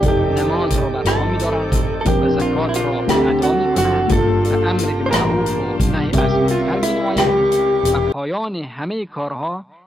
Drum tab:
HH |xxxxxx|xxxxxx|xxxxxx|xxxxxx|
SD |---r--|---r--|---r--|---r--|
BD |o-o--o|o-----|o----o|o-----|